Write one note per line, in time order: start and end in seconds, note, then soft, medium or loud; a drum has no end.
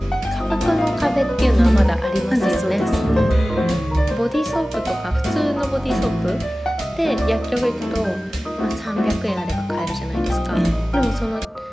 0.00 0.22 F#1 medium
0.12 0.24 F#5 loud
0.22 0.60 G1 medium
0.22 0.49 G5 medium
0.22 kick soft
0.22 ride medium
0.50 0.62 A5 loud
0.60 0.99 A1 loud
0.60 1.20 A3 medium
0.60 1.21 B3 medium
0.60 1.21 D4 medium
0.60 1.21 F4 medium
0.60 kick soft
0.60 hi-hat pedal medium
0.60 ride medium
0.65 0.76 G5 medium
0.78 0.89 F5 medium
0.87 ride medium
0.93 1.03 E5 medium
1.00 1.38 B1 medium
1.00 1.15 F5 medium
1.00 kick soft
1.00 ride medium
1.17 1.28 D5 medium
1.29 1.40 B4 loud
1.38 1.76 C2 loud
1.38 1.77 A3 medium
1.38 1.78 B3 medium
1.38 1.78 D4 medium
1.38 1.43 G4 medium
1.38 kick soft
1.38 hi-hat pedal medium
1.38 ride medium
1.44 1.67 G4 medium
1.52 snare soft
1.64 1.78 A4 loud
1.64 snare soft
1.64 ride soft
1.77 2.02 D2 medium
1.77 2.03 B4 medium
1.77 kick soft
1.77 ride medium
2.04 2.16 C5 medium
2.15 2.40 E2 medium
2.15 kick soft
2.15 hi-hat pedal medium
2.15 ride medium
2.20 2.43 B4 medium
2.40 2.53 A3 medium
2.40 2.53 C4 medium
2.40 2.53 E4 medium
2.40 2.53 F#4 medium
2.40 2.55 D5 loud
2.40 muted upright bass stroke soft
2.53 2.92 F#2 medium
2.53 2.80 C5 medium
2.53 kick soft
2.53 ride medium
2.79 3.29 A3 medium
2.79 3.29 C4 medium
2.79 3.29 E4 medium
2.79 3.30 F#4 loud
2.92 3.06 E2 loud
2.92 3.18 A4 medium
2.92 snare soft
2.92 hi-hat pedal medium
3.05 3.19 D2 medium
3.05 floor tom medium
3.16 3.30 C2 medium
3.16 3.30 C5 loud
3.16 floor tom medium
3.30 3.69 D2 medium
3.30 3.56 B4 medium
3.30 kick medium
3.30 crash medium
3.55 3.68 A3 medium
3.55 3.69 C4 medium
3.55 3.69 E4 medium
3.55 3.69 F#4 medium
3.55 3.70 C5 medium
3.69 4.07 C#2 medium
3.69 3.96 C#5 medium
3.69 kick soft
3.69 snare soft
3.69 hi-hat pedal medium
3.69 ride medium
3.94 4.09 D5 loud
3.94 kick medium
3.94 ride soft
4.07 4.32 C2 medium
4.07 4.35 C5 medium
4.07 kick soft
4.07 ride medium
4.34 4.47 C#5 loud
4.34 muted upright bass stroke soft
4.45 4.84 B1 medium
4.45 4.73 D5 medium
4.45 kick soft
4.45 hi-hat pedal medium
4.45 ride medium
4.71 4.86 E5 loud
4.71 ride soft
4.85 5.23 A1 medium
4.85 5.99 F#5 medium
4.85 kick soft
4.85 snare soft
4.85 ride medium
5.11 kick medium
5.24 5.62 G1 medium
5.24 5.48 A3 medium
5.24 5.48 C4 medium
5.24 5.49 E4 medium
5.24 5.49 F#4 medium
5.24 kick soft
5.24 hi-hat pedal medium
5.24 ride medium
5.63 6.01 F#1 medium
5.63 kick soft
5.63 ride medium
5.88 6.38 A3 medium
5.88 6.38 C4 medium
5.88 6.38 E4 medium
5.88 6.39 F#4 medium
5.88 snare soft
6.02 6.40 A1 medium
6.02 kick soft
6.02 hi-hat pedal medium
6.02 ride medium
6.28 6.41 E5 medium
6.28 ride soft
6.40 6.78 D2 medium
6.40 6.66 D5 medium
6.40 kick soft
6.40 ride medium
6.66 6.79 F#5 loud
6.78 6.92 C2 medium
6.78 7.15 E5 medium
6.78 kick soft
6.78 hi-hat pedal medium
6.78 ride medium
6.92 7.04 A1 medium
7.04 7.17 F#1 medium
7.04 7.54 A3 medium
7.04 7.54 C4 medium
7.04 7.54 E4 medium
7.04 7.55 F#4 medium
7.17 7.55 D2 medium
7.17 7.43 D5 medium
7.17 kick soft
7.17 ride medium
7.44 ride soft
7.56 7.94 E2 medium
7.56 kick soft
7.56 hi-hat pedal medium
7.56 ride medium
7.80 7.93 A3 medium
7.80 7.93 C4 medium
7.80 7.93 E4 medium
7.80 7.94 A4 medium
7.80 ride soft
7.95 8.32 F#2 medium
7.95 kick soft
7.95 ride medium
8.33 8.71 D2 medium
8.33 kick soft
8.33 hi-hat pedal medium
8.33 ride medium
8.58 8.70 A3 medium
8.58 8.71 C4 medium
8.58 8.71 E4 medium
8.58 8.71 F#4 medium
8.70 9.09 E2 medium
8.70 kick soft
8.70 ride medium
8.96 9.09 A3 medium
8.96 9.09 C4 medium
8.96 9.10 E4 medium
8.96 9.10 F#4 medium
9.10 9.48 F#2 medium
9.10 kick soft
9.10 hi-hat pedal medium
9.10 ride medium
9.37 9.49 A5 loud
9.49 9.87 G2 medium
9.49 9.76 G5 medium
9.49 kick soft
9.49 ride medium
9.73 9.75 A#5 medium
9.77 9.89 B5 loud
9.87 10.25 C2 medium
9.87 10.25 A5 medium
9.87 kick soft
9.87 hi-hat pedal medium
9.87 ride medium
10.13 10.25 A3 medium
10.13 10.26 B3 medium
10.13 10.26 D4 medium
10.13 10.26 F4 medium
10.26 10.64 B1 medium
10.26 10.44 G5 medium
10.26 kick soft
10.26 ride medium
10.51 10.63 A3 medium
10.51 10.64 B3 medium
10.51 10.64 D4 medium
10.51 10.64 E4 medium
10.65 11.02 A1 medium
10.65 kick soft
10.65 hi-hat pedal medium
10.65 ride medium
10.94 11.40 G5 loud
11.03 11.27 G1 medium
11.03 kick soft
11.03 ride medium
11.29 muted upright bass stroke soft
11.42 11.46 D2 medium
11.42 kick soft
11.42 hi-hat pedal medium
11.42 ride medium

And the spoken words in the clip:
価格の壁っていうのはまだありますよね。まだそうですね。うんうんうんボディーソープとか普通のボディーソープで薬局行くと、ま あ、300円あれば買えるじゃないですか、えでもその